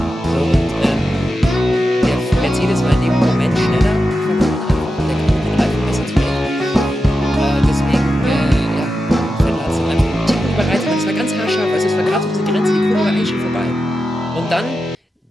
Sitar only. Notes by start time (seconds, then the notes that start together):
Already playing: E4
1.44 F#4
2.09 E4
2.36 C#4
3.10 D#4
3.25 E4
3.56 F#4
6.16 F4
6.60 F#4
6.77 G#4
7.22 F4
7.37 D#4
8.23 C#4
10.86 D#4
11.47 F#4
12.06 G#4
12.53 F#4
12.64 F#4
12.95 E4